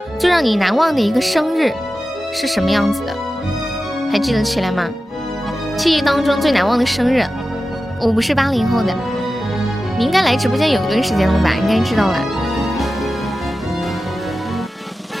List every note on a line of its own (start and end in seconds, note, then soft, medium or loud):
0.06 0.41 C#2 medium
0.06 0.49 A3 medium
0.06 0.49 A4 medium
0.06 3.42 C#5 soft
0.06 3.44 E5 medium
0.06 0.49 A5 medium
0.49 0.71 G#3 medium
0.49 0.81 C#4 medium
0.49 0.81 E4 medium
0.49 0.70 G#4 medium
0.49 0.71 G#4 medium
0.49 0.57 G#5 medium
0.69 0.80 F#3 medium
0.69 0.91 F#4 medium
0.69 0.77 F#5 medium
0.88 1.24 G#1 medium
0.88 1.24 G#2 medium
0.88 1.11 E3 medium
0.88 1.12 E4 medium
0.88 0.96 E5 medium
1.10 1.32 F#3 medium
1.10 1.32 F#4 medium
1.10 1.33 F#4 medium
1.10 1.32 F#5 medium
1.30 1.40 G#3 medium
1.30 1.64 C#4 medium
1.30 1.64 E4 medium
1.30 1.40 G#4 medium
1.30 1.54 G#4 medium
1.30 1.53 G#5 medium
1.52 1.62 A3 medium
1.52 1.74 A4 medium
1.52 1.75 A5 medium
1.72 2.08 E1 medium
1.72 2.08 E2 medium
1.72 1.84 B3 medium
1.72 1.95 B4 medium
1.72 1.96 B4 medium
1.72 1.96 B5 medium
1.94 2.04 D#4 medium
1.94 2.16 D#5 medium
1.94 2.17 D#5 medium
1.94 2.17 D#6 medium
2.15 2.48 C#4 medium
2.15 2.57 E4 medium
2.15 2.48 G#4 medium
2.15 2.59 E5 medium
2.15 2.58 E5 medium
2.15 2.59 E6 medium
2.57 2.92 E1 medium
2.57 2.92 E2 medium
2.57 2.99 C#4 medium
2.57 3.00 C#5 medium
2.57 3.00 C#6 medium
3.00 3.42 B3 medium
3.00 3.32 C#4 medium
3.00 3.32 G#4 medium
3.00 3.41 B4 medium
3.00 3.42 B4 medium
3.00 3.41 B5 medium
3.42 3.76 F#1 medium
3.42 3.76 F#2 medium
3.42 3.84 D#4 medium
3.42 4.81 C#5 medium
3.42 3.83 D#5 medium
3.42 3.84 D#5 loud
3.42 4.84 F#5 medium
3.42 3.84 D#6 loud
3.84 4.27 C#4 medium
3.84 4.17 C#4 medium
3.84 4.17 F#4 medium
3.84 4.26 C#5 medium
3.84 4.27 C#6 medium
4.26 4.60 C#2 medium
4.26 4.61 C#2 medium
4.26 4.90 A#3 medium
4.26 4.89 A#4 medium
4.26 4.89 A#5 medium
4.69 5.01 C#4 medium
4.69 5.01 F#4 medium
5.10 5.92 G#1 medium
5.10 5.92 G#2 medium
5.10 5.51 G#3 medium
5.10 5.51 B3 medium
5.10 5.51 D#4 medium
5.10 5.50 B4 medium
5.10 5.51 B4 medium
5.10 6.83 D#5 medium
5.10 6.78 G#5 medium
5.10 5.51 B5 medium
5.52 5.95 G#3 medium
5.52 5.95 D#4 medium
5.52 5.95 D#5 medium
5.52 5.96 D#5 medium
5.52 5.96 D#6 medium
5.95 6.82 E1 medium
5.95 6.83 E2 medium
5.95 6.81 G#3 medium
5.95 6.60 C#4 medium
5.95 6.81 D#4 medium
5.95 6.59 C#5 medium
5.95 6.60 C#5 medium
5.95 6.62 C#6 medium
6.59 6.82 B3 medium
6.59 6.82 B4 medium
6.59 6.83 B5 medium
6.80 8.37 F#1 medium
6.80 8.36 F#2 medium
6.80 6.89 F#2 soft
6.80 8.35 A#3 medium
6.80 8.36 C#4 medium
6.80 8.34 A#4 medium
6.80 8.35 A#4 medium
6.80 8.34 C#5 medium
6.80 8.32 F#5 medium
6.80 8.32 A#5 medium
6.90 6.97 F#2 soft
7.05 7.13 F#2 soft
7.14 7.20 F#2 soft
7.21 7.28 F#2 soft
7.30 7.35 F#2 soft
7.36 7.42 F#2 soft
7.43 7.50 F#2 soft
7.51 7.58 F#2 soft
7.59 7.65 F#2 soft
7.66 7.72 F#2 soft
7.73 7.81 F#2 medium
7.82 7.89 F#2 medium
7.90 7.96 F#2 medium
7.98 8.04 F#2 medium
8.05 8.11 F#2 medium
8.13 8.18 F#2 medium
8.20 8.27 F#2 medium
8.28 8.34 F#2 medium
8.35 8.42 F#2 medium
8.43 8.51 F#2 medium
8.55 8.96 F#1 medium
8.55 8.97 F#2 medium
8.55 9.17 B2 medium
8.55 8.95 F#3 medium
8.55 8.96 F#3 medium
8.55 8.96 D#4 medium
8.55 8.96 F#4 medium
8.55 8.96 F#5 medium
8.55 8.97 F#5 medium
8.98 9.41 B1 medium
8.98 9.41 B2 medium
8.98 9.41 B3 medium
8.98 9.42 B3 medium
8.98 10.24 F#4 medium
8.98 9.41 B4 medium
8.98 9.43 B4 medium
8.98 9.41 B5 medium
9.41 9.84 G#1 medium
9.41 9.84 G#2 medium
9.41 9.84 G#3 medium
9.41 9.85 G#3 medium
9.41 9.84 G#4 medium
9.41 9.85 G#4 medium
9.41 9.85 G#5 medium
9.41 9.84 G#5 medium
9.83 10.26 F#1 medium
9.83 10.27 F#2 medium
9.83 10.26 F#3 medium
9.83 10.24 F#4 medium
9.83 10.27 F#4 medium
9.83 10.27 F#5 medium
9.83 10.26 F#5 medium
10.24 10.68 G#1 medium
10.24 10.68 G#2 medium
10.24 10.69 G#3 loud
10.24 10.68 G#3 medium
10.24 10.66 G#4 medium
10.24 10.71 G#4 medium
10.24 10.68 G#4 medium
10.24 10.68 G#5 medium
10.24 10.69 G#5 loud
10.67 11.10 F#1 medium
10.67 11.10 F#2 medium
10.67 11.11 F#3 medium
10.67 11.10 F#3 medium
10.67 11.11 D#4 medium
10.67 11.09 F#4 medium
10.67 11.11 F#5 medium
10.67 11.10 F#5 medium
11.10 11.51 D#2 medium
11.10 11.52 D#2 medium
11.10 11.52 D#3 medium
11.10 11.54 D#3 medium
11.10 11.51 D#4 medium
11.10 11.52 D#4 medium
11.10 11.54 F#4 medium
11.10 11.52 D#5 loud
11.10 11.52 D#5 medium
11.51 11.73 E1 loud
11.51 11.73 E2 medium
11.51 11.73 E3 medium
11.51 11.74 E3 medium
11.51 11.73 E4 medium
11.51 11.74 E4 medium
11.51 11.94 G#4 medium
11.51 11.73 E5 medium
11.51 11.59 E5 medium
11.72 11.82 F#1 medium
11.72 11.82 F#2 loud
11.72 11.81 F#3 medium
11.72 11.83 F#3 medium
11.72 11.93 F#4 medium
11.72 11.82 F#4 medium
11.72 11.93 F#5 loud
11.72 11.79 F#5 medium
11.93 12.02 C#2 medium
11.93 12.02 C#3 medium
11.93 12.02 E3 medium
11.93 12.15 E3 loud
11.93 12.01 B3 medium
11.93 12.02 C#4 medium
11.93 12.78 E4 medium
11.93 12.02 G#4 medium
11.93 12.76 G#4 medium
11.93 12.14 E5 loud
11.93 12.74 B5 medium
12.14 12.23 C#2 medium
12.14 12.23 C#3 medium
12.14 12.23 E3 medium
12.14 12.36 G#3 loud
12.14 12.23 B3 medium
12.14 12.22 C#4 medium
12.14 12.22 G#4 medium
12.14 12.35 G#5 loud
12.34 12.44 C#2 medium
12.34 12.44 C#3 medium
12.34 12.42 E3 medium
12.34 12.77 A#3 loud
12.34 12.43 B3 medium
12.34 12.45 C#4 medium
12.34 12.44 G#4 medium
12.34 12.77 A#5 loud
12.55 12.64 C#2 medium
12.55 12.64 C#3 medium
12.55 12.63 E3 medium
12.55 12.63 B3 medium
12.55 12.64 C#4 medium
12.55 12.64 G#4 medium
12.76 12.85 C#2 medium
12.76 12.86 C#3 medium
12.76 12.84 F3 medium
12.76 13.40 G#3 medium
12.76 12.84 B3 medium
12.76 12.85 C#4 medium
12.76 13.61 F4 medium
12.76 12.86 G#4 medium
12.76 13.41 G#5 loud
12.76 13.61 B5 medium
12.97 13.06 C#2 medium
12.97 13.08 C#3 medium
12.97 13.05 F3 medium
12.97 13.05 B3 medium
12.97 13.07 C#4 medium
12.97 13.07 G#4 medium
13.18 13.27 C#2 medium
13.18 13.29 C#3 medium
13.18 13.26 F3 medium
13.18 13.27 B3 medium
13.18 13.28 C#4 medium
13.18 13.29 G#4 medium
13.39 13.49 C#2 medium
13.39 13.50 C#3 medium
13.39 13.47 F3 medium
13.39 13.50 F3 medium
13.39 13.47 B3 medium
13.39 13.48 C#4 medium
13.39 13.48 G#4 medium
13.39 13.49 F5 loud
13.61 13.70 F#1 medium
13.61 13.71 F#2 medium
13.61 14.04 F3 medium
13.61 13.69 F#3 medium
13.61 13.69 B3 medium
13.61 14.04 D#4 medium
13.61 13.70 D#4 medium
13.61 14.67 F#4 medium
13.61 13.70 B4 medium
13.61 14.04 F5 loud
13.61 14.04 B5 medium
13.81 13.92 F#1 medium
13.81 13.92 F#2 medium
13.81 13.90 F#3 medium
13.81 13.89 B3 medium
13.81 13.93 D#4 medium
13.81 13.92 B4 medium
14.04 14.13 F#1 medium
14.04 14.14 F#2 medium
14.04 14.44 F#3 medium
14.04 14.67 F#3 medium
14.04 14.12 D#4 medium
14.04 14.47 D#4 medium
14.04 14.13 B4 soft
14.04 14.67 F#5 medium
14.04 14.48 B5 medium
14.26 14.34 F#1 medium
14.26 14.35 F#2 medium
14.26 14.34 D#4 medium
14.26 14.34 B4 medium
14.46 14.56 F#1 medium
14.46 14.57 F#2 medium
14.46 14.67 A#3 medium
14.46 14.67 C#4 medium
14.46 14.56 F#4 medium
14.46 14.55 A#4 medium
14.46 14.67 A#5 medium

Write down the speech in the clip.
最让你难忘的一个生日是什么样子的？还记得起来吗？记忆当中最难忘的生日，我不是八零后的，你应该来直播间有一段时间了吧？应该知道吧？